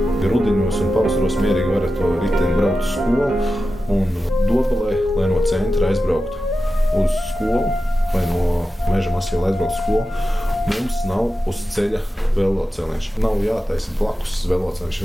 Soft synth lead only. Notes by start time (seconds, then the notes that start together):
0.07 A#4
0.39 G#4
0.71 C5
1.35 C5
1.95 C5
2.00 A#4
2.33 C5
2.66 D#5
2.98 F5
4.28 C5
4.92 G#4
5.23 A#4
5.56 G#4
5.88 C5
6.19 C#5
6.52 D#5
7.17 F5
8.78 F5